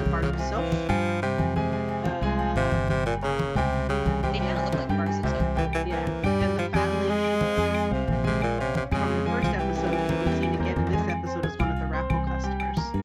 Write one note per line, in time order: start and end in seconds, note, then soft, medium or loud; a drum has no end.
0.00 0.20 C#3 medium
0.00 0.16 G4 medium
0.00 0.16 G5 medium
0.00 0.16 G6 medium
0.05 0.83 C2 medium
0.05 high conga medium
0.11 low timbale medium
0.22 0.30 C#3 medium
0.22 0.36 F4 medium
0.22 0.36 F5 medium
0.22 0.36 F6 medium
0.22 high conga medium
0.22 low timbale medium
0.33 low timbale medium
0.39 0.58 C3 medium
0.39 high conga soft
0.39 low agogo medium
0.56 0.88 E3 loud
0.56 0.83 C4 medium
0.56 0.83 C5 medium
0.56 0.84 F5 medium
0.56 high conga soft
0.56 low agogo medium
0.72 high conga loud
0.89 1.35 G2 medium
0.89 1.20 F3 loud
0.89 1.16 G3 loud
0.89 1.16 G4 loud
0.89 1.17 G5 loud
0.89 high conga soft
0.89 low conga medium
0.89 low agogo loud
1.06 high conga soft
1.06 low agogo medium
1.22 1.53 C3 medium
1.22 1.50 G3 medium
1.22 1.50 G4 medium
1.22 1.50 G5 medium
1.22 high conga soft
1.38 2.17 F2 medium
1.38 high conga medium
1.38 low timbale medium
1.38 low agogo loud
1.56 2.19 C3 medium
1.56 1.70 G#3 medium
1.56 1.70 G#4 medium
1.56 1.70 G#5 medium
1.56 high conga medium
1.72 2.00 G#3 medium
1.72 2.00 G#4 medium
1.72 2.00 G#5 medium
1.72 high conga soft
1.72 low agogo medium
1.89 high conga soft
1.89 low agogo medium
2.05 2.19 C4 medium
2.05 2.20 C5 medium
2.05 2.20 F5 medium
2.05 high conga loud
2.21 2.53 C2 loud
2.21 2.50 G#3 loud
2.21 2.50 G#4 medium
2.21 2.50 G#5 medium
2.21 low agogo medium
2.39 high conga soft
2.39 low agogo loud
2.55 2.71 G#1 medium
2.55 2.87 C3 loud
2.55 2.83 C4 medium
2.55 2.84 C5 medium
2.55 2.84 F5 medium
2.55 high conga soft
2.72 3.50 G1 medium
2.72 high conga medium
2.72 low agogo medium
2.88 3.05 C3 loud
2.88 3.17 G3 medium
2.88 3.17 G4 medium
2.88 3.17 G5 medium
2.88 high conga medium
3.05 3.14 A#2 loud
3.05 high conga soft
3.05 low agogo loud
3.22 3.54 C#3 medium
3.22 3.50 A#3 medium
3.22 3.50 A#4 medium
3.22 3.50 C#5 medium
3.22 high conga soft
3.22 low agogo medium
3.39 high conga medium
3.55 4.02 C#2 medium
3.55 3.87 C3 medium
3.55 3.83 G3 medium
3.55 3.84 G4 loud
3.55 3.84 G5 loud
3.55 high conga soft
3.55 low conga medium
3.55 low agogo loud
3.73 high conga soft
3.73 low agogo medium
3.89 4.21 C#3 medium
3.89 4.17 G3 medium
3.89 4.17 G4 medium
3.89 4.17 G5 medium
3.89 high conga soft
4.05 4.84 C2 medium
4.05 high conga medium
4.05 low timbale medium
4.05 low agogo loud
4.23 4.32 C3 medium
4.23 4.37 G3 medium
4.23 4.37 G4 medium
4.23 4.37 G5 medium
4.23 high conga medium
4.31 4.39 C#3 medium
4.37 4.90 C3 medium
4.37 4.67 G3 medium
4.37 4.67 G4 medium
4.37 4.67 G5 medium
4.37 high conga soft
4.37 low agogo medium
4.56 high conga soft
4.56 low agogo loud
4.72 4.87 C4 medium
4.72 4.87 C5 medium
4.72 4.87 E5 medium
4.72 high conga loud
4.72 high timbale medium
4.89 5.21 G2 medium
4.89 5.17 G3 medium
4.89 5.17 G4 loud
4.89 5.17 G5 medium
4.89 high timbale medium
4.89 low agogo medium
5.06 high conga soft
5.06 low timbale medium
5.06 low agogo loud
5.23 5.39 C#2 medium
5.23 5.55 C3 medium
5.23 5.51 C4 medium
5.23 5.51 C5 medium
5.23 5.51 E5 medium
5.23 high conga soft
5.23 low timbale loud
5.39 6.18 C2 medium
5.39 high conga medium
5.39 low agogo medium
5.56 5.65 E3 medium
5.56 5.84 G3 medium
5.56 5.84 G4 medium
5.56 5.84 G5 medium
5.56 high conga medium
5.56 low timbale medium
5.73 5.82 E3 loud
5.73 high conga soft
5.73 low agogo loud
5.73 claves medium
5.90 6.22 E3 medium
5.90 6.18 A#3 medium
5.90 6.18 A#4 medium
5.90 6.18 C5 medium
5.90 high conga soft
5.90 low agogo medium
6.07 high conga medium
6.23 6.70 G2 medium
6.23 6.51 G3 medium
6.23 6.56 G3 loud
6.23 6.51 G4 medium
6.23 6.51 G5 loud
6.23 high conga soft
6.23 low conga medium
6.23 low agogo loud
6.23 claves medium
6.40 high conga soft
6.40 low conga medium
6.40 low agogo medium
6.57 6.66 F3 medium
6.57 6.85 G3 medium
6.57 6.85 G4 medium
6.57 6.85 G5 medium
6.57 high conga soft
6.74 7.52 F2 medium
6.74 7.11 G3 loud
6.74 high conga medium
6.74 low agogo loud
6.74 claves medium
6.90 7.04 G#3 medium
6.90 7.04 G#4 medium
6.90 7.04 G#5 medium
7.07 7.35 G#3 medium
7.07 7.92 G#3 loud
7.07 7.35 G#4 medium
7.07 7.35 G#5 medium
7.07 high conga soft
7.07 low agogo medium
7.24 high conga soft
7.24 low agogo medium
7.24 claves medium
7.41 7.55 C4 medium
7.41 7.55 C5 medium
7.41 7.55 F5 medium
7.41 high conga loud
7.57 7.89 F2 medium
7.57 7.85 G#3 medium
7.57 7.85 G#4 loud
7.57 7.85 G#5 loud
7.57 low agogo medium
7.75 high conga soft
7.75 low agogo loud
7.75 claves medium
7.91 8.07 C2 medium
7.91 8.08 C3 medium
7.91 8.18 C4 medium
7.91 8.19 C5 medium
7.91 8.19 F5 medium
7.91 high conga soft
8.08 8.86 A#1 medium
8.08 8.25 C3 medium
8.08 high conga medium
8.08 low timbale medium
8.08 low agogo medium
8.24 8.41 C3 medium
8.24 8.52 G#3 medium
8.24 8.52 G#4 medium
8.24 8.52 G#5 medium
8.24 high conga loud
8.41 8.58 A#2 medium
8.41 high conga soft
8.41 low agogo loud
8.41 claves medium
8.58 8.75 C3 medium
8.58 8.86 C#4 medium
8.58 8.86 C#5 medium
8.58 8.86 F5 medium
8.58 high conga soft
8.58 low agogo medium
8.75 8.84 C3 medium
8.75 high conga medium
8.91 9.38 F2 loud
8.91 9.29 C#3 loud
8.91 9.19 G#3 loud
8.91 9.19 G#4 loud
8.91 9.20 G#5 medium
8.91 high conga soft
8.91 low conga medium
8.91 low agogo loud
8.91 claves medium
9.08 high conga soft
9.08 low agogo medium
9.25 9.43 F3 medium
9.25 9.53 G#3 medium
9.25 9.53 G#4 medium
9.25 9.53 G#5 medium
9.25 high conga soft
9.42 10.20 C2 medium
9.42 9.51 F3 medium
9.42 high conga medium
9.42 low agogo loud
9.42 claves medium
9.58 10.73 E3 medium
9.58 9.72 G3 medium
9.58 9.73 G4 medium
9.58 9.73 G5 medium
9.76 10.03 G3 medium
9.76 10.03 G4 medium
9.76 10.03 G5 medium
9.76 high conga soft
9.76 high timbale medium
9.76 low agogo medium
9.87 high timbale medium
9.93 high conga soft
9.93 low agogo loud
9.93 claves medium
9.99 high timbale medium
10.09 10.23 A#3 medium
10.09 10.23 A#4 medium
10.09 10.23 C5 medium
10.09 high conga loud
10.09 high timbale medium
10.21 high timbale medium
10.25 10.57 E2 loud
10.25 10.54 G3 loud
10.25 10.54 G4 loud
10.25 10.54 G5 loud
10.25 low agogo medium
10.32 high timbale loud
10.43 high conga soft
10.43 low timbale medium
10.43 low agogo loud
10.43 claves medium
10.54 low timbale loud
10.59 10.75 E2 medium
10.59 10.87 A#3 medium
10.59 10.87 A#4 medium
10.59 10.87 C5 medium
10.59 high conga soft
10.65 low timbale medium
10.76 11.54 F2 medium
10.76 high conga medium
10.76 low timbale medium
10.76 low agogo medium
10.87 low timbale loud
10.93 11.07 G#3 medium
10.93 11.07 G#4 medium
10.93 11.07 G#5 medium
10.93 high conga medium
10.98 low timbale loud
11.09 high conga soft
11.09 low agogo loud
11.09 claves medium
11.26 11.40 C4 medium
11.26 11.40 C5 medium
11.26 11.40 C6 medium
11.26 high conga soft
11.26 low agogo medium
11.43 11.57 G#4 medium
11.43 11.57 G#5 medium
11.43 11.57 G#6 medium
11.43 high conga loud
11.59 12.07 C2 loud
11.59 11.87 F4 medium
11.59 11.87 F5 medium
11.59 11.87 F6 medium
11.59 high conga soft
11.59 low conga medium
11.59 low agogo loud
11.59 claves medium
11.76 high conga soft
11.76 low agogo medium
11.93 12.21 C4 medium
11.93 12.21 C5 medium
11.93 12.21 C6 medium
11.93 high conga soft
12.10 12.88 C2 medium
12.10 high conga medium
12.10 low agogo loud
12.10 claves medium
12.27 12.41 C4 medium
12.27 12.41 C5 medium
12.27 12.41 C6 medium
12.43 12.71 G3 medium
12.43 12.71 G4 medium
12.43 12.71 G5 medium
12.43 high conga soft
12.43 low agogo medium
12.60 high conga soft
12.60 low agogo loud
12.60 claves medium
12.77 13.02 A#3 medium
12.77 13.02 A#4 medium
12.77 13.02 A#5 medium
12.77 high conga loud
12.94 13.02 G2 loud
12.94 low agogo medium